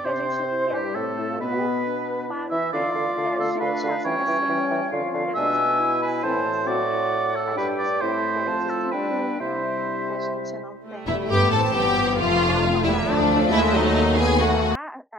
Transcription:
0.04 C3 C4 C5
0.51 E4
0.71 G2 G3 G4
0.95 A2 A3 C4 A4
1.39 B2 B3 B4
1.86 D4
2.29 E4
2.50 E3 E4 E5
2.72 D3 A3 F4 D5 F5
2.93 D3 F5
3.15 D3 F5
3.37 D3 A4 F5
3.59 D3 D4 B4 F5
3.82 D3 F5
4.04 E3 G3 C#4 C#5 G5
4.26 E3 G5
4.47 E3 G5
4.68 E3 G5
4.90 D3 F3 C4 F4 F5
5.12 D3 F5
5.35 B2 G#3 D4 E5 G#5
5.80 E4
6.02 B4
6.23 A2 E3 C4 C5 A5
6.66 F#3 C4 F#4 D5 F#5
7.36 A4
7.56 G2 G3 D4 G4 B4 G5
7.79 D5
8.00 A2 A3 C4 E4 C5 E5
8.46 F3 A3 C4 F4 A5
8.70 A4
8.91 G3 D4 B4 G5
9.39 C3 G3 E4 C5 E5
10.84 A3
11.07 E1 E2 G3 E4 E5
11.29 G1 G2 B3 G4 G5
11.50 A1 A2 C4 A4 A5
11.73 G1 G2 E3 B3 G4 G5
12.17 F1 F2 F3 A3 F4 F5
12.63 A3
12.84 E1 E2 G3 E4 E5
13.06 D2 F3 D4 D5
13.51 D#2 G#3 E4 E5
13.73 F#3 D#4 D#5
14.17 B3 G#4 G#5
14.40 A3 F#4 F#5

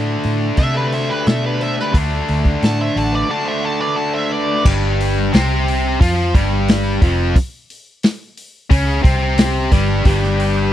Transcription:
Already playing: A2 D3 A3 D4
0.23 A2, open hi-hat
0.56 C3 D3 A3 A4 E5, kick, open hi-hat
0.61 D4
0.75 G4 B4
0.92 C5 E5, open hi-hat
1.09 G4 B4
1.26 B2 A4 E5, snare, open hi-hat
1.43 G4 B4
1.59 C5 E5, open hi-hat
1.78 G4 B4, snare
1.93 D2 D3 A3 D4, kick, open hi-hat
2.28 D2, open hi-hat
2.45 kick
2.62 A2 F#5 A5, snare, open hi-hat
2.79 C5 E5
2.96 A1 F#5 A5, open hi-hat
3.12 B4 D5
3.30 D3 A3 D4 F#5 A5
3.45 C5 E5
3.61 F#5 A5
3.80 B4 D5
3.96 F#5 A5
4.13 C5 E5
4.31 B4 D5
4.65 G1 G2 G3, kick, crash
5.00 open hi-hat
5.33 C2 C3 C4, snare, open hi-hat
5.68 open hi-hat
6.00 F2 F3 F4, kick, open hi-hat
6.34 G1 G2 G3, kick, open hi-hat
6.68 snare, open hi-hat
7.02 F1 F2 F3, kick, open hi-hat
7.36 kick, open hi-hat
7.70 open hi-hat
8.03 snare, open hi-hat
8.37 open hi-hat
8.70 C#2 C#3 C#4, kick, open hi-hat
9.02 C2 C3 C4, kick, open hi-hat
9.38 snare, open hi-hat
9.71 G1 G2 G3, kick, open hi-hat
10.05 G1 G2 G3 D4 G4 B4 G5, kick, open hi-hat
10.23 snare
10.40 open hi-hat

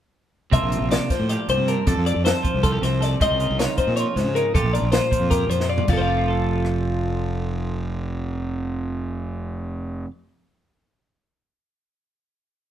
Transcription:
0.52 C2 C3 A#3 D4 F4 E5, kick, closed hi-hat
0.62 A#1
0.72 F4, closed hi-hat
0.81 A#1
0.91 D4 D5, snare, closed hi-hat
1.10 F3 C5, kick, snare, closed hi-hat
1.20 A2
1.29 G4 D5, closed hi-hat
1.49 C2 G2 C5, closed hi-hat
1.58 C3
1.68 D4 A#4, closed hi-hat
1.86 F2 D4 A4, kick, closed hi-hat
1.97 F2
2.06 A4 D5, closed hi-hat
2.16 F2
2.25 A4 C5, snare, closed hi-hat
2.43 F3, kick, closed hi-hat
2.54 C2
2.63 F4 A4, kick, closed hi-hat
2.72 G4
2.82 C2 C3 C5, snare, closed hi-hat
3.01 A4 D5, snare, closed hi-hat
3.20 C#2 C#3 C4 D#4 F4 D#5, kick, closed hi-hat
3.30 C2
3.40 F4, closed hi-hat
3.50 C2
3.59 D#4 C#5, snare, closed hi-hat
3.78 F3 C5, kick, closed hi-hat
3.87 A#2
3.96 F4 C#5, closed hi-hat
4.16 C#2 G#2 C5, snare, closed hi-hat
4.24 C#3
4.35 D#4 A#4, closed hi-hat
4.54 A#1 A#2 D4 F4 G4 A4, kick, closed hi-hat
4.63 A#1
4.73 A#4 D5, closed hi-hat
4.82 A#1
4.92 F4 C5, snare, closed hi-hat
5.11 F3, kick, closed hi-hat
5.20 F2
5.30 G4 A#4, kick, closed hi-hat
5.49 F2 F3 C5, closed hi-hat
5.60 snare
5.69 F4 D5
5.78 floor tom
5.87 F1 F2 F4, kick, crash
5.93 A4
5.97 F3 C5
6.01 F5
6.08 D4
6.18 F4
6.28 A4
6.65 cross-stick

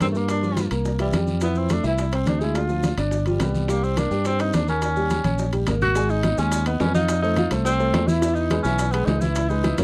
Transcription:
0.00 G2 C4, high bongo, low bongo, high conga, high timbale, short guiro, maracas
0.12 A3 A#3 A#4, high bongo, high conga, short guiro, maracas
0.17 A#3
0.28 D4, high bongo, high conga, high timbale, long guiro, maracas
0.42 F3 F4, high bongo, high conga, maracas
0.57 high bongo, high conga, high timbale, short guiro, maracas
0.71 C2 A#3 A#4, high bongo, high conga, high timbale, short guiro, maracas
0.85 high bongo, high conga, long guiro, maracas
0.99 E3 G3 E4, high conga, high timbale, maracas
1.13 F2 G3 G4, high bongo, low bongo, high conga, high timbale, short guiro, maracas
1.27 high bongo, high conga, short guiro, maracas
1.41 E3 B3 E4, high bongo, high conga, high timbale, long guiro, maracas
1.55 C4, high conga, maracas
1.69 A3 D4 A4, high bongo, high conga, high timbale, short guiro, maracas
1.84 C2 E4 E5, high bongo, high conga, short guiro, maracas
1.98 high bongo, high conga, high timbale, long guiro, maracas
2.12 C4 C5, high bongo, high conga, high timbale, maracas
2.26 D2 D4, high bongo, low bongo, high conga, high timbale, short guiro, maracas
2.39 G#3 D#4 E4 G#4, high bongo, high conga, short guiro, maracas
2.55 F4, high bongo, high conga, high timbale, long guiro, maracas
2.69 F3 F4, high bongo, high conga, maracas
2.83 high bongo, high conga, high timbale, short guiro, maracas
2.98 G1 D4 D5, high bongo, high conga, high timbale, short guiro, maracas
3.11 high bongo, high conga, long guiro, maracas
3.26 F3 G3 F4, high conga, high timbale, maracas
3.40 C2 B3 B4, high bongo, low bongo, high conga, high timbale, short guiro, maracas
3.55 high bongo, high conga, short guiro, maracas
3.68 G3 A#3 G4, high bongo, high timbale, maracas
3.83 C4, high conga, maracas
3.97 A#3 D4 A#4, high bongo, high conga, high timbale, short guiro, maracas
4.11 G2 G4 G5, high bongo, high conga, short guiro, maracas
4.25 C4, high bongo, high conga, high timbale, long guiro, maracas
4.39 C4 D#4 C5, high bongo, high conga, high timbale, maracas
4.53 D#2 D4, high bongo, low bongo, high conga, high timbale, short guiro, maracas
4.68 A#3 C#4 A#4, high bongo, high conga, short guiro, maracas
4.82 high bongo, high conga, high timbale, maracas
4.96 G3 G4, high bongo, high conga, maracas
5.10 high bongo, high conga, high timbale, short guiro, maracas
5.24 A#1 C#4 C#5, high bongo, high conga, high timbale, short guiro, maracas
5.38 high bongo, long guiro, maracas
5.53 G3 G4, low conga, high timbale, maracas
5.67 G#1 A#3 A#4, high bongo, low bongo, low conga, high timbale, short guiro, maracas
5.81 F#4, high bongo, low conga, short guiro, maracas
5.95 G#3 G#4 G#5, high bongo, high conga, high timbale, long guiro, maracas
6.10 D#4, high bongo, high conga, maracas
6.23 B3 B4 D#5, high bongo, high conga, high timbale, low timbale, short guiro, maracas
6.38 D#2 G#3 C#4 G#4 G#5, high bongo, high conga, short guiro, maracas
6.52 high bongo, high conga, high timbale, maracas
6.66 B3 B4 D#5, high conga, high timbale, maracas
6.80 F2 C#4, high bongo, low bongo, high conga, low timbale, short guiro, maracas
6.94 F3 D#4 F4 F5, high bongo, high conga, short guiro, maracas
7.08 high bongo, high timbale, maracas
7.22 A3 D#4 A4 C5, high bongo, high conga, maracas
7.36 F3 F4 F5, high bongo, high conga, high timbale, low timbale, short guiro, maracas
7.51 C2 A3 A4 C5, high bongo, low conga, high timbale, short guiro, maracas
7.65 C4, high bongo, high conga, maracas
7.79 A3 A4 C5, high bongo, high conga, maracas
7.94 E2, high bongo, low bongo, high conga, high timbale, low timbale, short guiro, maracas
8.07 E3 E4 E5, high conga, short guiro, maracas
8.22 E3 E4 E5, high bongo, high timbale, long guiro, maracas
8.34 D#4, high bongo, high conga, maracas
8.50 G#3 G#4 B4, high bongo, high conga, high timbale, low timbale, short guiro, maracas
8.63 B1 E3 C#4 E4 E5, high bongo, high conga, short guiro, maracas
8.79 high bongo, high conga, high timbale, maracas
8.91 G#3 B3 G#4 B4, high conga, high timbale, maracas
9.05 C#2 D#4, high bongo, low bongo, high conga, low timbale, short guiro, maracas
9.20 E3 E4 E5, high bongo, high conga, short guiro, maracas
9.35 high bongo, high conga, high timbale, maracas
9.48 G#3 D#4 G#4 B4, high bongo, high conga, maracas
9.64 E3 E4 E5, high bongo, high conga, high timbale, low timbale, short guiro, maracas
9.78 F#2 A#3 A#4 C#5, high bongo, low conga, high timbale, short guiro, maracas

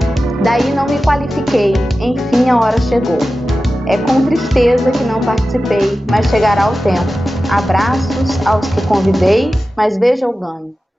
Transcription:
Already playing: D#2 G#3 B3 E4
0.00 G#4 B4 C#5 E5, kick, clap, closed hi-hat, tambourine
0.15 C#2 C#3 F3 B3 D4 F4 B4 D5, kick, closed hi-hat, tambourine
0.43 B3 D4 F4 G#4 C#5, closed hi-hat, tambourine
0.60 F#1 G#4, snare, clap, closed hi-hat, tambourine
0.86 F1 A3 B3 C#4 D4 F4 F#4 G#4 D5, snare, closed hi-hat, tambourine
0.96 snare
1.03 F#1 F#3 A3 C#4, kick, closed hi-hat, tambourine
1.30 C#4 F#4 A4, closed hi-hat, tambourine
1.47 C#2, snare, clap, closed hi-hat, tambourine
1.74 C#4 F#4 B4, kick, closed hi-hat, tambourine
1.90 A1, kick, closed hi-hat, tambourine
2.17 F#3 A3 C#4 F#4 G#4, closed hi-hat, tambourine
2.33 B1 A4 C#5, snare, clap, closed hi-hat, tambourine
2.62 D#5 F#5, closed hi-hat, tambourine
2.70 snare
2.77 B1 B2 E3 G#3 B3, kick, closed hi-hat, tambourine
3.03 B3 E4 G#4, closed hi-hat, tambourine
3.21 C#2, snare, clap, closed hi-hat, tambourine
3.48 B3 E4 F#4 G#4 A4 C#5, kick, clap, closed hi-hat, tambourine
3.64 B1 B2 D#3 A3 C#4, kick, closed hi-hat, tambourine
3.91 A3 B3 D#4 F#4 B4, closed hi-hat, tambourine
4.08 C#2 D#5, snare, clap, closed hi-hat, tambourine
4.34 D#2 A3 B3 D#4 F#4 G#4 B4 E5, closed hi-hat, tambourine
4.44 snare
4.51 E2 E3, kick, closed hi-hat, tambourine
4.78 E3 G#3 B3 E4 G#4, closed hi-hat, tambourine
4.94 C#2, snare, clap, closed hi-hat, tambourine
5.21 B3 E4 F#4, closed hi-hat, tambourine
5.37 B1, kick, closed hi-hat, tambourine
5.63 E3 G#3 B3 E4 B4, closed hi-hat, tambourine
5.81 C#2, snare, clap, tambourine
6.08 D#2 B3 E4 G#4, mid tom, tambourine
6.17 G#3, floor tom
6.23 E1 E2 G#3 B3 E4, kick, clap, crash
6.28 B4
6.52 floor tom
6.58 snare
6.65 floor tom
6.73 snare
6.84 floor tom
6.95 snare
7.01 floor tom
7.08 snare
7.15 floor tom
7.26 snare
7.37 floor tom
7.44 snare
7.50 floor tom
7.57 snare
7.68 floor tom
7.79 snare
7.87 floor tom
7.93 snare
7.99 floor tom
8.10 snare
8.21 floor tom
8.29 snare
8.35 floor tom
8.41 snare
8.52 floor tom
8.63 snare
8.72 floor tom
8.77 snare
8.84 floor tom
8.94 snare
9.05 floor tom
9.14 snare
9.20 floor tom
9.26 snare
9.53 kick, crash

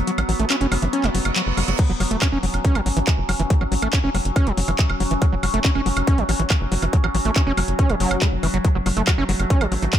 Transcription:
Already playing: F#3 B3
0.07 F#3, closed hi-hat
0.18 A1 F#3, closed hi-hat, high woodblock
0.29 A1 F#3, open hi-hat
0.40 A1 A3, closed hi-hat
0.50 C#4, clap, closed hi-hat, high woodblock
0.61 F#1 C#4, closed hi-hat
0.72 F#1 F#3, open hi-hat, high woodblock
0.82 F#1 E3, closed hi-hat
0.93 C#4, closed hi-hat, reverse cymbal
1.04 F#1 F#3, clap, closed hi-hat, high woodblock
1.15 F#1 F#3, open hi-hat
1.25 F#1, closed hi-hat, high woodblock
1.36 F#3, clap, closed hi-hat
1.47 F#1
1.57 F#1 F#3, open hi-hat, high woodblock
1.68 F#1 F#3, closed hi-hat
1.79 F#3 C#4, kick, closed hi-hat, crash
1.90 F#1 F#3
2.00 F#1 F#3, open hi-hat, high woodblock
2.11 F#1 A3, closed hi-hat
2.22 C#4, kick, clap, closed hi-hat, high woodblock
2.32 F#1 C#4
2.43 F#1 F#3, open hi-hat
2.54 F#1, closed hi-hat, high woodblock
2.65 C#4, kick, closed hi-hat
2.75 A1 F#3, closed hi-hat, high woodblock
2.86 A1 F#3, open hi-hat
2.97 A1 E3, closed hi-hat
3.07 F#3, kick, clap, closed hi-hat, high woodblock
3.18 F#1
3.29 F#1 F#3, open hi-hat, high woodblock
3.40 F#1 E3, closed hi-hat
3.50 F#3, kick, closed hi-hat
3.61 A1 F#3, high woodblock
3.72 A1 F#3, open hi-hat
3.82 A1 A3, closed hi-hat, high woodblock
3.93 C#4, kick, clap, closed hi-hat
4.04 F#1 C#4
4.15 F#1 F#3, open hi-hat, high woodblock
4.25 F#1, closed hi-hat
4.36 C#4, kick, closed hi-hat, high woodblock
4.47 F#1 F#3, closed hi-hat
4.57 F#1 F#3, open hi-hat
4.68 F#1 E3, closed hi-hat, high woodblock
4.79 F#3, kick, clap, closed hi-hat
4.90 F#1, high woodblock
5.00 F#1 F#3, open hi-hat
5.11 F#1 E3, closed hi-hat
5.22 F#3, kick, closed hi-hat, high woodblock
5.32 F#1 F#3
5.43 F#1 F#3, open hi-hat, high woodblock
5.54 F#1 A3, closed hi-hat
5.65 C#4, kick, clap, closed hi-hat
5.75 F#1 C#4, high woodblock
5.86 F#1 F#3, open hi-hat
5.97 F#1, closed hi-hat, high woodblock
6.07 C#4, kick, closed hi-hat
6.18 A1 F#3, closed hi-hat
6.29 A1 F#3, open hi-hat, high woodblock
6.40 A1 E3, closed hi-hat
6.50 F#3, kick, clap, closed hi-hat, high woodblock
6.61 F#1
6.72 F#1 F#3, open hi-hat
6.82 F#1 E3, closed hi-hat, high woodblock
6.93 F#3, kick, closed hi-hat
7.04 A1 F#3, high woodblock
7.15 A1 F#3, open hi-hat
7.25 A1 A3, closed hi-hat
7.36 C#4, kick, clap, closed hi-hat, high woodblock
7.47 F#1 C#4
7.57 F#1 F#3, open hi-hat, high woodblock
7.68 F#1, closed hi-hat
7.79 C#4, kick, closed hi-hat
7.90 F#1 F#3, closed hi-hat, high woodblock
8.00 F#1 F#3, open hi-hat
8.11 F#1, closed hi-hat, high woodblock
8.22 G#3, kick, clap, closed hi-hat
8.32 F#1
8.43 F#1 E3, open hi-hat, high woodblock
8.54 F#1 F#3, closed hi-hat
8.65 F#3 A3, kick, closed hi-hat
8.75 F#1 F#3
8.86 F#1 F#3, open hi-hat, high woodblock
8.97 F#1 A3, closed hi-hat
9.07 F#4, kick, clap, closed hi-hat, high woodblock
9.18 F#1 C#4
9.29 F#1 F#3, open hi-hat
9.40 F#1, closed hi-hat, high woodblock
9.50 C#4, kick, closed hi-hat
9.61 A1 F#3, closed hi-hat, high woodblock
9.72 A1 F#3, open hi-hat
9.82 A1 E3, closed hi-hat
9.93 F#3, kick, clap, closed hi-hat, high woodblock

